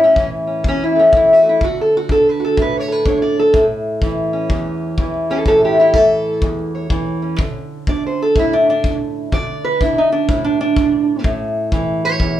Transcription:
0.00 0.65 A2 medium
0.00 0.28 C#4 medium
0.16 1.11 E3 medium
0.16 kick medium
0.47 0.65 C#4 medium
0.64 1.60 E2 medium
0.64 kick medium
0.68 0.83 C#4 loud
0.84 0.98 E4 medium
0.95 1.42 A3 soft
0.95 1.14 C#4 medium
1.12 1.61 E3 medium
1.12 kick medium
1.17 1.31 E4 loud
1.33 1.47 F#4 medium
1.42 1.64 A3 soft
1.49 1.63 E4 medium
1.61 3.51 D3 medium
1.61 1.79 F#4 medium
1.61 kick medium
1.81 1.95 A4 medium
1.97 2.11 F#4 medium
2.09 3.05 D4 medium
2.09 2.27 A4 medium
2.09 kick medium
2.29 2.43 B4 medium
2.40 3.52 F#4 medium
2.45 2.59 A4 medium
2.57 3.52 A2 medium
2.57 kick medium
2.62 2.76 B4 loud
2.79 2.92 C#5 medium
2.88 3.39 A4 soft
2.88 3.07 B4 loud
3.06 3.52 D4 medium
3.06 3.22 C#5 medium
3.06 kick medium
3.22 3.38 D5 medium
3.39 3.64 A4 medium
3.53 4.50 A2 medium
3.53 kick medium
4.02 4.98 E3 medium
4.02 kick medium
4.33 5.29 C#4 medium
4.50 5.46 E2 medium
4.50 kick medium
4.98 5.94 E3 medium
4.98 kick medium
5.30 5.37 C#4 medium
5.30 5.47 A4 medium
5.30 5.45 C#5 soft
5.46 6.43 A2 medium
5.46 5.51 C#4 medium
5.46 5.63 A4 loud
5.46 kick medium
5.64 5.78 E4 medium
5.64 5.80 G4 medium
5.80 5.95 E4 medium
5.80 5.95 G4 medium
5.94 6.89 E3 medium
5.94 6.43 A4 loud
5.94 kick medium
6.42 7.39 E2 medium
6.42 kick medium
6.75 7.38 C#5 soft
6.90 7.39 E3 medium
6.90 kick medium
7.22 7.40 C#4 soft
7.39 9.30 D3 medium
7.39 kick medium
7.87 8.52 D4 medium
7.87 8.04 D5 loud
7.87 kick medium
8.07 8.21 C5 medium
8.22 8.37 A4 medium
8.36 9.32 A2 medium
8.36 8.53 E4 loud
8.36 kick medium
8.53 8.68 D4 medium
8.70 8.94 D4 medium
8.84 kick medium
9.32 11.22 D3 medium
9.32 9.64 D5 loud
9.32 kick medium
9.65 9.80 B4 loud
9.81 9.96 D4 medium
9.81 9.97 E4 loud
9.81 kick medium
9.98 10.12 D#4 medium
10.12 10.28 D4 medium
10.29 11.23 A2 medium
10.29 10.44 E4 loud
10.29 kick medium
10.45 10.59 D4 loud
10.61 11.24 D4 loud
10.77 kick medium
11.24 12.20 A2 medium
11.24 kick medium
11.72 12.39 E3 medium
11.72 kick medium
12.05 12.39 C#5 loud
12.20 12.39 E2 medium
12.20 kick medium

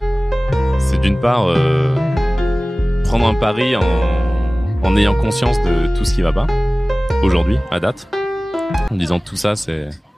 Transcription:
0.00 0.49 F1 loud
0.00 0.30 G#4 medium
0.32 0.48 C5 medium
0.48 2.22 C3 medium
0.52 1.12 C2 loud
0.52 2.22 G3 medium
0.52 0.69 A#4 loud
0.59 3.20 E4 medium
0.73 1.31 C5 medium
1.55 1.98 C3 loud
1.55 1.94 G4 medium
1.96 2.08 E3 loud
1.96 2.13 E4 medium
2.07 2.17 C3 medium
2.12 3.86 F3 medium
2.17 2.56 F1 loud
2.17 3.94 C4 medium
2.17 2.33 G#4 loud
2.22 4.50 G#4 medium
2.38 3.16 F4 medium
2.79 3.21 F1 loud
3.20 3.31 G#2 loud
3.20 3.58 G#4 medium
3.30 3.40 F1 loud
3.61 3.77 C5 medium
3.77 6.98 A#3 medium
3.81 4.65 A#1 loud
3.81 6.35 F4 medium
3.81 3.98 A#4 loud
3.88 6.77 C#4 medium
4.02 4.60 C5 medium
4.64 4.75 A#2 loud
4.74 4.84 A#1 loud
4.84 5.24 A#1 loud
4.84 5.00 A#4 medium
5.05 5.21 A#4 medium
5.25 5.41 A#4 medium
5.46 6.05 F1 loud
5.46 5.62 G#4 loud
5.66 6.44 F4 medium
6.07 7.06 F1 loud
6.49 6.87 G#4 medium
6.89 7.06 C5 medium
7.10 7.59 C2 loud
7.10 7.26 A#4 loud
7.31 7.89 C5 medium
8.13 8.52 G4 medium
8.54 8.70 E4 medium
8.69 8.88 F3 medium
8.74 8.88 F1 loud
8.74 8.88 C4 medium
8.74 8.88 G#5 loud
8.80 8.88 G#4 medium

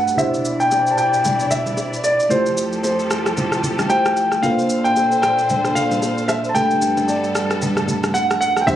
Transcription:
0.00 0.16 G2 medium
0.00 0.16 G3 medium
0.00 0.14 A3 medium
0.00 0.14 D4 medium
0.00 0.15 F#4 medium
0.00 0.15 G4 medium
0.00 0.16 A4 medium
0.00 0.15 B4 medium
0.00 0.16 B4 medium
0.00 0.19 F#5 medium
0.08 shaker soft
0.17 2.26 B2 medium
0.17 2.29 B2 medium
0.17 2.26 D4 medium
0.17 2.29 D4 medium
0.17 2.28 E4 medium
0.17 2.27 E4 medium
0.17 2.27 G4 medium
0.17 2.28 C5 medium
0.17 2.28 D5 medium
0.17 0.61 E5 loud
0.17 low conga medium
0.17 shaker medium
0.34 shaker medium
0.45 shaker loud
0.60 0.93 G5 loud
0.60 shaker soft
0.71 high bongo medium
0.71 shaker medium
0.87 shaker soft
0.92 0.98 A5 medium
0.98 1.53 G5 medium
0.98 shaker medium
1.13 shaker medium
1.24 low bongo medium
1.24 low conga medium
1.24 shaker medium
1.40 shaker soft
1.51 2.06 E5 loud
1.51 low conga medium
1.51 shaker medium
1.66 low bongo medium
1.66 shaker soft
1.77 high bongo medium
1.77 shaker medium
1.93 shaker soft
2.04 2.31 D5 medium
2.04 shaker medium
2.20 shaker soft
2.29 4.41 F2 medium
2.29 4.41 F3 medium
2.29 3.86 A3 medium
2.29 3.87 E4 medium
2.29 3.87 F4 medium
2.29 4.41 G4 medium
2.29 3.87 G4 medium
2.29 4.41 A4 medium
2.29 2.82 C5 medium
2.29 3.88 C5 medium
2.29 low conga medium
2.29 shaker medium
2.46 shaker medium
2.57 shaker loud
2.73 shaker soft
2.83 3.59 C5 medium
2.83 high bongo medium
2.83 shaker medium
2.99 shaker soft
3.11 cross-stick loud
3.11 shaker medium
3.26 cross-stick medium
3.26 shaker soft
3.37 low bongo medium
3.37 low conga medium
3.37 shaker medium
3.52 cross-stick medium
3.52 shaker soft
3.63 low conga medium
3.63 shaker medium
3.79 cross-stick medium
3.79 low bongo medium
3.79 shaker medium
3.90 4.43 A3 soft
3.90 4.43 E4 soft
3.90 4.42 F4 soft
3.90 4.43 G4 soft
3.90 4.44 C5 medium
3.90 4.45 G5 loud
3.90 high bongo medium
3.90 shaker medium
4.06 cross-stick loud
4.06 shaker soft
4.17 shaker medium
4.32 cross-stick medium
4.32 shaker soft
4.42 6.53 A#2 medium
4.42 6.51 A#3 medium
4.42 6.51 D4 medium
4.42 6.53 D4 medium
4.42 6.52 F4 medium
4.42 6.53 A4 medium
4.42 6.52 A4 medium
4.42 4.51 B4 medium
4.42 6.53 C5 medium
4.42 4.86 F5 loud
4.42 low conga medium
4.42 shaker medium
4.51 6.56 C5 medium
4.59 shaker soft
4.70 shaker loud
4.84 5.20 G5 loud
4.84 shaker medium
4.96 high bongo medium
4.96 shaker medium
5.12 shaker soft
5.22 5.77 G5 loud
5.22 cross-stick loud
5.22 shaker medium
5.39 shaker soft
5.49 low bongo medium
5.49 low conga medium
5.49 shaker medium
5.65 cross-stick medium
5.65 shaker medium
5.75 6.30 F5 loud
5.75 low conga medium
5.75 shaker medium
5.91 low bongo medium
5.91 shaker medium
6.02 high bongo medium
6.02 shaker medium
6.18 shaker medium
6.28 6.50 E5 medium
6.28 cross-stick medium
6.28 shaker medium
6.44 shaker soft
6.49 6.55 A5 medium
6.54 8.66 G2 medium
6.54 8.66 G3 medium
6.54 8.63 A3 medium
6.54 8.66 B3 medium
6.54 8.64 D4 medium
6.54 8.64 G4 medium
6.54 8.66 A4 medium
6.54 8.64 A4 medium
6.54 8.65 B4 medium
6.54 7.10 G5 loud
6.54 low conga medium
6.54 shaker medium
6.71 shaker soft
6.82 low bongo medium
6.82 shaker loud
6.97 low bongo medium
6.97 shaker soft
7.08 7.84 D5 medium
7.08 high bongo medium
7.08 shaker medium
7.24 shaker soft
7.35 cross-stick loud
7.35 shaker medium
7.51 cross-stick loud
7.51 shaker medium
7.62 low bongo medium
7.62 low conga medium
7.62 shaker medium
7.77 cross-stick medium
7.77 high bongo medium
7.77 shaker medium
7.88 high bongo soft
7.88 low conga medium
7.88 shaker medium
8.04 cross-stick medium
8.04 low bongo medium
8.04 shaker medium
8.14 8.39 F#5 loud
8.14 high bongo medium
8.14 shaker medium
8.31 cross-stick loud
8.31 shaker soft
8.41 8.62 F#5 loud
8.41 shaker medium
8.57 cross-stick medium
8.57 shaker soft
8.61 8.68 G5 medium
8.67 8.75 C2 loud
8.67 8.75 B2 medium
8.67 8.75 D4 medium
8.67 8.75 E4 medium
8.67 8.75 G4 medium
8.67 8.75 C5 medium
8.67 8.75 E5 loud
8.67 kick loud
8.67 shaker medium

